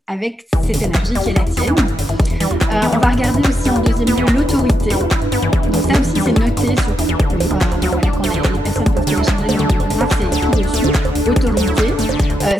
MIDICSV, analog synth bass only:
0, 0, Header, 1, 2, 480
1, 0, Start_track
1, 0, Tempo, 416667
1, 609, Time_signature, 4, 2, 24, 8
1, 14429, End_track
2, 0, Start_track
2, 0, Title_t, "Analog synth bass"
2, 0, Program_c, 0, 38
2, 729, Note_on_c, 0, 28, 89
2, 805, Note_off_c, 0, 28, 0
2, 849, Note_on_c, 0, 28, 102
2, 925, Note_off_c, 0, 28, 0
2, 969, Note_on_c, 0, 28, 91
2, 1045, Note_off_c, 0, 28, 0
2, 1209, Note_on_c, 0, 28, 89
2, 1285, Note_off_c, 0, 28, 0
2, 1330, Note_on_c, 0, 28, 100
2, 1406, Note_off_c, 0, 28, 0
2, 1449, Note_on_c, 0, 28, 98
2, 1525, Note_off_c, 0, 28, 0
2, 1690, Note_on_c, 0, 28, 88
2, 1766, Note_off_c, 0, 28, 0
2, 1809, Note_on_c, 0, 28, 97
2, 1885, Note_off_c, 0, 28, 0
2, 1929, Note_on_c, 0, 28, 91
2, 2006, Note_off_c, 0, 28, 0
2, 2169, Note_on_c, 0, 31, 88
2, 2245, Note_off_c, 0, 31, 0
2, 2289, Note_on_c, 0, 31, 99
2, 2365, Note_off_c, 0, 31, 0
2, 2409, Note_on_c, 0, 31, 95
2, 2485, Note_off_c, 0, 31, 0
2, 2649, Note_on_c, 0, 28, 89
2, 2725, Note_off_c, 0, 28, 0
2, 2769, Note_on_c, 0, 40, 102
2, 2845, Note_off_c, 0, 40, 0
2, 2889, Note_on_c, 0, 28, 90
2, 2965, Note_off_c, 0, 28, 0
2, 3129, Note_on_c, 0, 40, 84
2, 3205, Note_off_c, 0, 40, 0
2, 3249, Note_on_c, 0, 40, 98
2, 3325, Note_off_c, 0, 40, 0
2, 3369, Note_on_c, 0, 40, 95
2, 3445, Note_off_c, 0, 40, 0
2, 3609, Note_on_c, 0, 31, 89
2, 3685, Note_off_c, 0, 31, 0
2, 3729, Note_on_c, 0, 31, 95
2, 3805, Note_off_c, 0, 31, 0
2, 3849, Note_on_c, 0, 31, 90
2, 3925, Note_off_c, 0, 31, 0
2, 4089, Note_on_c, 0, 28, 87
2, 4165, Note_off_c, 0, 28, 0
2, 4209, Note_on_c, 0, 28, 100
2, 4285, Note_off_c, 0, 28, 0
2, 4329, Note_on_c, 0, 28, 93
2, 4405, Note_off_c, 0, 28, 0
2, 4569, Note_on_c, 0, 28, 87
2, 4645, Note_off_c, 0, 28, 0
2, 4689, Note_on_c, 0, 28, 104
2, 4765, Note_off_c, 0, 28, 0
2, 4809, Note_on_c, 0, 28, 93
2, 4885, Note_off_c, 0, 28, 0
2, 5049, Note_on_c, 0, 28, 86
2, 5125, Note_off_c, 0, 28, 0
2, 5169, Note_on_c, 0, 28, 99
2, 5245, Note_off_c, 0, 28, 0
2, 5289, Note_on_c, 0, 28, 94
2, 5365, Note_off_c, 0, 28, 0
2, 5529, Note_on_c, 0, 28, 88
2, 5606, Note_off_c, 0, 28, 0
2, 5649, Note_on_c, 0, 28, 100
2, 5725, Note_off_c, 0, 28, 0
2, 5769, Note_on_c, 0, 28, 88
2, 5845, Note_off_c, 0, 28, 0
2, 6009, Note_on_c, 0, 31, 86
2, 6085, Note_off_c, 0, 31, 0
2, 6130, Note_on_c, 0, 31, 97
2, 6206, Note_off_c, 0, 31, 0
2, 6249, Note_on_c, 0, 31, 95
2, 6326, Note_off_c, 0, 31, 0
2, 6489, Note_on_c, 0, 28, 91
2, 6565, Note_off_c, 0, 28, 0
2, 6609, Note_on_c, 0, 40, 104
2, 6685, Note_off_c, 0, 40, 0
2, 6729, Note_on_c, 0, 28, 89
2, 6805, Note_off_c, 0, 28, 0
2, 6969, Note_on_c, 0, 40, 86
2, 7045, Note_off_c, 0, 40, 0
2, 7089, Note_on_c, 0, 40, 99
2, 7165, Note_off_c, 0, 40, 0
2, 7209, Note_on_c, 0, 40, 93
2, 7285, Note_off_c, 0, 40, 0
2, 7449, Note_on_c, 0, 31, 85
2, 7525, Note_off_c, 0, 31, 0
2, 7569, Note_on_c, 0, 31, 98
2, 7645, Note_off_c, 0, 31, 0
2, 7689, Note_on_c, 0, 31, 90
2, 7765, Note_off_c, 0, 31, 0
2, 7929, Note_on_c, 0, 28, 88
2, 8005, Note_off_c, 0, 28, 0
2, 8049, Note_on_c, 0, 28, 98
2, 8125, Note_off_c, 0, 28, 0
2, 8170, Note_on_c, 0, 28, 95
2, 8246, Note_off_c, 0, 28, 0
2, 8410, Note_on_c, 0, 26, 85
2, 8486, Note_off_c, 0, 26, 0
2, 8530, Note_on_c, 0, 26, 101
2, 8606, Note_off_c, 0, 26, 0
2, 8650, Note_on_c, 0, 26, 91
2, 8726, Note_off_c, 0, 26, 0
2, 8890, Note_on_c, 0, 26, 86
2, 8966, Note_off_c, 0, 26, 0
2, 9009, Note_on_c, 0, 26, 96
2, 9085, Note_off_c, 0, 26, 0
2, 9130, Note_on_c, 0, 26, 93
2, 9206, Note_off_c, 0, 26, 0
2, 9370, Note_on_c, 0, 26, 88
2, 9445, Note_off_c, 0, 26, 0
2, 9489, Note_on_c, 0, 26, 98
2, 9566, Note_off_c, 0, 26, 0
2, 9609, Note_on_c, 0, 26, 89
2, 9685, Note_off_c, 0, 26, 0
2, 9849, Note_on_c, 0, 30, 89
2, 9926, Note_off_c, 0, 30, 0
2, 9969, Note_on_c, 0, 30, 98
2, 10045, Note_off_c, 0, 30, 0
2, 10089, Note_on_c, 0, 30, 95
2, 10165, Note_off_c, 0, 30, 0
2, 10329, Note_on_c, 0, 26, 86
2, 10405, Note_off_c, 0, 26, 0
2, 10449, Note_on_c, 0, 38, 101
2, 10525, Note_off_c, 0, 38, 0
2, 10569, Note_on_c, 0, 26, 94
2, 10645, Note_off_c, 0, 26, 0
2, 10809, Note_on_c, 0, 38, 86
2, 10885, Note_off_c, 0, 38, 0
2, 10929, Note_on_c, 0, 38, 98
2, 11005, Note_off_c, 0, 38, 0
2, 11049, Note_on_c, 0, 38, 96
2, 11125, Note_off_c, 0, 38, 0
2, 11289, Note_on_c, 0, 30, 88
2, 11365, Note_off_c, 0, 30, 0
2, 11409, Note_on_c, 0, 30, 101
2, 11485, Note_off_c, 0, 30, 0
2, 11529, Note_on_c, 0, 30, 91
2, 11605, Note_off_c, 0, 30, 0
2, 11769, Note_on_c, 0, 26, 89
2, 11845, Note_off_c, 0, 26, 0
2, 11889, Note_on_c, 0, 26, 95
2, 11965, Note_off_c, 0, 26, 0
2, 12009, Note_on_c, 0, 26, 97
2, 12085, Note_off_c, 0, 26, 0
2, 12248, Note_on_c, 0, 26, 87
2, 12325, Note_off_c, 0, 26, 0
2, 12369, Note_on_c, 0, 26, 102
2, 12445, Note_off_c, 0, 26, 0
2, 12489, Note_on_c, 0, 26, 92
2, 12565, Note_off_c, 0, 26, 0
2, 12729, Note_on_c, 0, 26, 90
2, 12805, Note_off_c, 0, 26, 0
2, 12849, Note_on_c, 0, 26, 98
2, 12926, Note_off_c, 0, 26, 0
2, 12969, Note_on_c, 0, 26, 96
2, 13045, Note_off_c, 0, 26, 0
2, 13209, Note_on_c, 0, 26, 88
2, 13285, Note_off_c, 0, 26, 0
2, 13329, Note_on_c, 0, 26, 99
2, 13405, Note_off_c, 0, 26, 0
2, 13449, Note_on_c, 0, 26, 90
2, 13525, Note_off_c, 0, 26, 0
2, 13689, Note_on_c, 0, 30, 91
2, 13765, Note_off_c, 0, 30, 0
2, 13809, Note_on_c, 0, 30, 100
2, 13885, Note_off_c, 0, 30, 0
2, 13929, Note_on_c, 0, 30, 96
2, 14005, Note_off_c, 0, 30, 0
2, 14169, Note_on_c, 0, 26, 90
2, 14245, Note_off_c, 0, 26, 0
2, 14289, Note_on_c, 0, 38, 102
2, 14365, Note_off_c, 0, 38, 0
2, 14429, End_track
0, 0, End_of_file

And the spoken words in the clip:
avec cette énergie qui est la tienne. on va regarder aussi en deuxième lieu l'autorité. Donc ça aussi, c'est noté sur euh, voilà, quand les, personnes peuvent télécharger leur, leur graphe, c'est écrit dessus. Autorité. Euh,